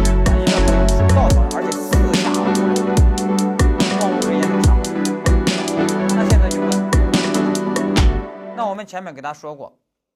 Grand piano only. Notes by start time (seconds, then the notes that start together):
Already playing: F#3 A3 C#4 E4 F#4
0.25 F#3 A3 C#4 E4 F#4
0.46 F#3 A3 C#4 E4 F#4
0.67 F#3 A3 C#4 E4 F#4
0.76 F#3 A3 C#4 E4 F#4
1.91 G3 A3 B3 D4
1.95 F#4
2.43 G3 A3 B3 D4 F#4
3.58 G3 A3 B3 D4 F#4
3.78 G3 A3 B3 D4 F#4
4.41 E3 G3 B3 D4 F#4
5.24 E3 G3 B3 D4
5.28 F#4
5.76 E3 G3 B3 D4
5.81 F#4
6.92 E3 G3 B3 D4 F#4
7.13 E3 G3 B3 D4 F#4
7.33 E3 G3 B3 D4 F#4
7.43 E3 G3 B3 D4 E4
7.94 G3 A3 B3
7.99 D4 F#4